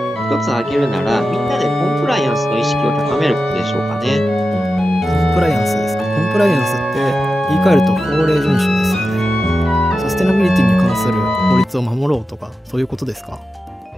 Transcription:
0.00 0.12 B2 medium
0.00 0.15 B2 medium
0.00 1.07 A3 soft
0.00 1.08 E4 soft
0.00 0.16 C#5 medium
0.00 1.09 C#5 soft
0.00 0.17 C#6 medium
0.16 0.61 A2 soft
0.16 0.64 A2 medium
0.16 1.12 E5 medium
0.16 0.65 B5 medium
0.65 1.10 C#3 soft
0.65 1.13 C#3 medium
0.65 1.16 A5 medium
1.09 3.02 G#3 soft
1.09 3.03 D4 soft
1.09 3.03 D5 soft
1.14 1.58 B2 soft
1.14 1.64 B2 medium
1.14 4.01 D5 medium
1.14 2.13 F#5 loud
1.62 2.07 D3 soft
1.62 2.10 D3 medium
2.10 2.58 C#3 medium
2.10 2.55 C#3 medium
2.10 3.10 G#5 medium
2.59 3.09 D3 medium
2.59 3.04 D3 medium
3.04 3.56 C#3 medium
3.04 6.91 A3 soft
3.04 6.92 E4 soft
3.04 6.93 C#5 soft
3.08 3.53 C#3 soft
3.08 4.04 F#5 medium
3.56 4.04 A2 medium
3.56 4.01 A2 medium
4.05 4.55 G#2 medium
4.05 4.50 G#2 soft
4.05 4.73 C#5 medium
4.05 4.29 E5 medium
4.30 4.80 F#5 medium
4.53 5.02 F#2 medium
4.53 4.98 F#2 medium
4.78 5.04 G#5 medium
5.02 5.50 E2 medium
5.02 5.47 E2 medium
5.02 5.48 A4 medium
5.02 6.01 F#5 loud
5.51 6.01 G#2 medium
5.51 5.96 G#2 medium
5.51 7.98 C#5 medium
6.00 6.48 A2 medium
6.00 6.45 A2 medium
6.00 6.97 A5 loud
6.48 6.93 B2 medium
6.48 6.97 B2 medium
6.93 8.88 C#4 medium
6.93 8.89 E4 soft
6.93 8.90 C#5 soft
6.97 7.46 C#3 medium
6.97 7.43 C#3 medium
6.97 7.99 G#5 medium
7.47 7.96 F#2 medium
7.47 7.93 F#2 soft
7.97 8.47 C#2 medium
7.97 8.42 C#2 medium
7.97 8.44 E4 medium
7.97 8.06 E6 medium
8.05 8.14 F#6 medium
8.12 8.22 E6 medium
8.20 8.30 F#6 medium
8.28 8.38 E6 medium
8.36 8.46 F#6 medium
8.44 8.90 F#2 medium
8.44 8.96 F#2 medium
8.44 8.93 G#4 medium
8.44 8.54 E6 medium
8.52 8.62 F#6 medium
8.60 8.93 E6 medium
8.90 10.83 C#4 medium
8.90 10.84 F#4 soft
8.90 9.94 F#4 medium
8.90 10.84 C#5 soft
8.90 9.01 D#6 loud
8.94 9.39 A2 medium
8.94 9.45 A2 medium
9.19 9.67 C#6 loud
9.43 9.88 E2 medium
9.43 9.94 E2 medium
9.68 9.94 B5 medium
9.92 10.37 C#2 medium
9.92 10.40 C#2 medium
9.92 10.39 A4 medium
9.92 10.89 A5 loud
10.40 10.85 F#2 medium
10.40 10.88 F#2 medium
10.40 10.88 C#5 medium
10.85 11.64 D#4 medium
10.85 11.64 F#4 medium
10.85 11.64 B4 soft
10.85 11.57 D#5 medium
10.89 11.37 A2 medium
10.89 11.34 A2 medium
10.89 11.64 B5 loud
11.37 11.64 F#2 medium

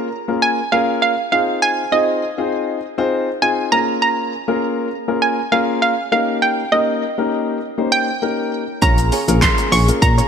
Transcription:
0.28 0.58 A#3 medium
0.28 0.58 C#4 medium
0.28 0.58 F4 medium
0.28 0.58 G#4 medium
0.28 0.58 A#4 medium
0.42 0.73 G#5 loud
0.72 1.12 A#3 medium
0.72 1.12 C#4 medium
0.72 1.12 F4 medium
0.72 1.12 G#4 medium
0.72 1.12 A#4 loud
0.72 1.01 F5 loud
1.02 1.31 F5 loud
1.32 1.81 C4 medium
1.32 1.81 D#4 medium
1.32 1.81 F4 medium
1.32 1.81 G#4 medium
1.32 1.81 C5 medium
1.32 1.63 F5 loud
1.62 1.93 G#5 loud
1.92 2.22 C4 medium
1.92 2.22 D#4 medium
1.92 2.22 F4 medium
1.92 2.22 G#4 medium
1.92 2.22 D#5 medium
1.92 3.08 D#5 medium
2.38 2.77 C4 medium
2.38 2.77 D#4 medium
2.38 2.77 F4 medium
2.38 2.77 G#4 medium
2.38 2.77 C5 medium
2.98 3.28 C4 loud
2.98 3.28 D#4 medium
2.98 3.28 F4 medium
2.98 3.28 G#4 medium
2.98 3.28 C5 loud
3.42 3.72 C4 medium
3.42 3.72 D#4 medium
3.42 3.71 F4 medium
3.42 3.71 G#4 medium
3.42 3.72 C5 medium
3.42 3.73 G#5 loud
3.72 4.32 A#3 medium
3.72 4.32 C#4 medium
3.72 4.32 F4 medium
3.72 4.32 G#4 medium
3.72 4.32 A#4 medium
3.72 4.01 A#5 loud
4.02 4.88 A#5 loud
4.48 4.87 A#3 medium
4.48 4.87 C#4 medium
4.48 4.87 F4 medium
4.48 4.87 G#4 medium
4.48 4.87 A#4 loud
5.08 5.38 A#3 medium
5.08 5.38 C#4 medium
5.08 5.38 F4 medium
5.08 5.38 G#4 medium
5.08 5.38 A#4 medium
5.22 5.53 G#5 loud
5.52 5.92 A#3 medium
5.52 5.92 C#4 medium
5.52 5.92 F4 medium
5.52 5.92 G#4 medium
5.52 5.92 A#4 loud
5.52 5.81 F5 medium
5.82 6.11 F5 loud
6.12 6.61 A#3 medium
6.12 6.61 C#4 medium
6.12 6.61 D#4 medium
6.12 6.61 G4 medium
6.12 6.61 A#4 medium
6.12 6.43 F5 medium
6.42 6.73 G5 loud
6.72 7.02 A#3 medium
6.72 7.02 C#4 medium
6.72 7.02 D#4 medium
6.72 7.02 G4 medium
6.72 7.02 A#4 medium
6.72 7.96 D#5 loud
7.18 7.57 A#3 medium
7.18 7.57 C#4 medium
7.18 7.57 D#4 medium
7.18 7.57 G4 medium
7.18 7.57 A#4 medium
7.78 8.08 A#3 medium
7.78 8.08 C#4 medium
7.78 8.08 D#4 medium
7.78 8.08 G4 medium
7.78 8.08 C5 medium
7.92 8.85 G5 loud
8.22 8.62 A#3 medium
8.22 8.62 C#4 medium
8.22 8.62 D#4 medium
8.22 8.62 G4 medium
8.22 8.63 A#4 medium
8.82 9.11 A#1 loud
8.82 10.28 C#3 medium
8.82 9.12 A#3 medium
8.82 10.28 A#3 medium
8.82 8.98 C#4 medium
8.82 9.12 C#4 medium
8.82 9.12 F4 medium
8.82 8.98 F4 loud
8.82 9.12 G#4 medium
8.82 10.28 G#4 medium
8.82 8.99 G#4 medium
8.82 9.12 A#4 medium
8.82 8.99 C#5 loud
8.82 9.44 A#5 loud
8.82 kick loud
8.82 closed hi-hat medium
8.82 shaker medium
8.98 closed hi-hat medium
8.98 shaker medium
9.12 9.25 C#4 medium
9.12 9.25 F4 medium
9.12 9.25 G#4 medium
9.12 9.25 C#5 medium
9.12 open hi-hat medium
9.12 shaker medium
9.28 9.47 A#1 medium
9.28 9.67 A#3 medium
9.28 9.67 C#4 medium
9.28 9.40 C#4 medium
9.28 9.67 F4 medium
9.28 9.40 F4 medium
9.28 9.67 G#4 medium
9.28 9.39 G#4 medium
9.28 9.67 A#4 loud
9.28 9.39 C#5 medium
9.28 closed hi-hat medium
9.28 shaker medium
9.42 9.73 C6 loud
9.42 kick loud
9.42 snare loud
9.42 clap loud
9.42 closed hi-hat medium
9.42 shaker medium
9.58 muted clean electric guitar stroke soft
9.58 closed hi-hat medium
9.58 shaker medium
9.72 9.91 A#1 loud
9.72 9.88 C#4 medium
9.72 9.88 F4 medium
9.72 9.87 G#4 loud
9.72 9.87 C#5 loud
9.72 9.86 C#6 loud
9.72 open hi-hat medium
9.72 shaker medium
9.88 10.18 A#3 medium
9.88 10.18 C#4 medium
9.88 10.18 F4 medium
9.88 10.18 G#4 medium
9.88 10.18 A#4 medium
9.88 muted clean electric guitar stroke soft
9.88 closed hi-hat medium
9.88 shaker medium
10.02 10.21 A#2 loud
10.02 10.28 A#5 loud
10.02 muted clean electric guitar stroke soft
10.02 kick loud
10.02 closed hi-hat medium
10.02 shaker medium
10.18 10.28 C#4 medium
10.18 10.28 F4 medium
10.18 10.28 G#4 medium
10.18 10.28 C#5 medium
10.18 closed hi-hat medium
10.18 shaker medium

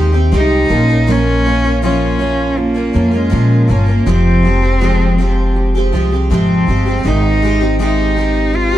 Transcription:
0.00 0.30 D#2 medium
0.00 0.78 D#3 medium
0.00 0.13 G#3 medium
0.00 0.13 C4 medium
0.00 0.12 D#4 medium
0.00 0.11 G4 medium
0.00 0.33 G4 medium
0.12 0.31 C4 soft
0.12 0.31 D#4 soft
0.12 0.32 G4 soft
0.32 0.67 C2 medium
0.32 0.68 G#3 medium
0.32 0.69 C4 medium
0.32 0.70 D#4 medium
0.32 0.71 G4 medium
0.37 1.13 D#4 loud
0.68 2.90 A#1 medium
0.68 0.88 F3 medium
0.68 0.89 A#3 medium
0.68 0.88 C#4 medium
0.68 0.87 F4 medium
0.88 1.07 A#3 soft
0.88 1.07 C#4 soft
0.88 1.07 F4 soft
1.07 1.45 A#2 medium
1.07 1.44 F3 medium
1.07 1.45 A#3 medium
1.07 1.45 C#4 medium
1.07 1.45 F4 medium
1.11 1.84 C#4 loud
1.45 1.64 F3 soft
1.45 1.64 A#3 medium
1.45 1.64 C#4 medium
1.45 1.63 F4 medium
1.64 1.82 A#3 soft
1.64 1.82 C#4 soft
1.64 1.82 F4 soft
1.82 2.20 A#2 medium
1.82 2.18 F3 medium
1.82 2.19 A#3 medium
1.82 2.19 C#4 medium
1.82 2.61 C#4 medium
1.82 2.20 F4 medium
2.19 2.75 F3 soft
2.19 2.76 A#3 soft
2.19 2.74 C#4 medium
2.19 2.73 F4 medium
2.57 3.17 A#3 medium
2.57 3.31 F4 medium
2.74 2.93 A#3 soft
2.74 2.94 C#4 soft
2.74 2.94 F4 soft
2.93 3.29 F2 medium
2.93 3.13 F3 soft
2.93 3.13 A#3 medium
2.93 3.12 C#4 medium
2.93 3.10 F4 medium
3.11 3.30 A#3 soft
3.11 3.30 C#4 soft
3.11 3.30 F4 soft
3.15 3.73 G#3 medium
3.30 3.68 A#2 medium
3.30 3.67 A#2 medium
3.30 3.66 F3 medium
3.30 3.67 A#3 medium
3.30 3.68 C#4 medium
3.30 3.69 F4 medium
3.67 4.04 G1 medium
3.67 3.87 F3 medium
3.67 3.88 A#3 medium
3.67 4.12 A#3 medium
3.67 3.86 C#4 medium
3.67 3.85 F4 medium
3.86 4.07 A#3 soft
3.86 4.06 C#4 soft
3.86 4.06 F4 soft
4.06 5.89 F1 medium
4.06 4.44 F2 medium
4.06 4.44 C3 medium
4.06 4.41 F3 medium
4.06 4.43 G#3 medium
4.06 4.43 C4 medium
4.06 4.44 G4 medium
4.10 5.58 C4 medium
4.43 4.62 F3 medium
4.43 4.63 G#3 medium
4.43 4.62 C4 medium
4.43 4.61 G4 medium
4.62 4.80 F3 soft
4.62 4.80 G#3 soft
4.62 4.80 C4 soft
4.62 4.80 G4 soft
4.80 5.18 F2 medium
4.80 5.18 C3 medium
4.80 5.17 F3 medium
4.80 5.17 G#3 medium
4.80 5.18 C4 medium
4.80 5.19 G4 medium
5.18 5.75 F3 medium
5.18 5.75 G#3 medium
5.18 5.74 C4 medium
5.18 5.74 G4 medium
5.56 6.31 G4 medium
5.75 5.91 F3 soft
5.75 5.92 G#3 soft
5.75 5.93 C4 soft
5.75 5.93 G4 medium
5.92 6.28 C2 medium
5.92 6.12 F3 medium
5.92 6.12 G#3 medium
5.92 6.11 C4 medium
5.92 6.10 G4 medium
6.11 6.30 F3 soft
6.11 6.30 G#3 soft
6.11 6.30 C4 soft
6.11 6.30 G4 soft
6.30 6.65 G#1 medium
6.30 6.68 F2 medium
6.30 6.68 C3 medium
6.30 6.66 F3 medium
6.30 6.67 G#3 medium
6.30 6.68 C4 medium
6.30 7.08 C4 medium
6.30 6.68 G4 medium
6.67 7.02 G1 medium
6.67 6.86 F3 soft
6.67 6.86 G#3 medium
6.67 6.86 C4 medium
6.67 6.85 G4 medium
6.86 7.03 F3 soft
6.86 7.02 G#3 soft
6.86 7.03 C4 soft
6.86 7.04 G4 soft
7.03 8.78 G#1 medium
7.03 8.78 D#3 medium
7.03 7.41 G#3 medium
7.03 7.42 C4 medium
7.03 7.43 D#4 medium
7.03 7.81 D#4 medium
7.03 7.43 G4 medium
7.42 7.61 G#3 medium
7.42 7.61 C4 medium
7.42 7.61 D#4 medium
7.42 7.59 G4 medium
7.61 7.78 C4 soft
7.61 7.79 D#4 soft
7.61 7.80 G4 soft
7.79 8.15 G#3 medium
7.79 8.16 C4 medium
7.79 8.17 D#4 medium
7.79 8.57 D#4 medium
7.79 8.17 G4 medium
8.17 8.73 G#3 medium
8.17 8.73 C4 soft
8.17 8.72 D#4 soft
8.17 8.71 G4 medium
8.54 8.78 F4 medium
8.54 8.78 G4 medium
8.72 8.78 C4 soft
8.72 8.78 D#4 soft
8.72 8.78 G4 soft

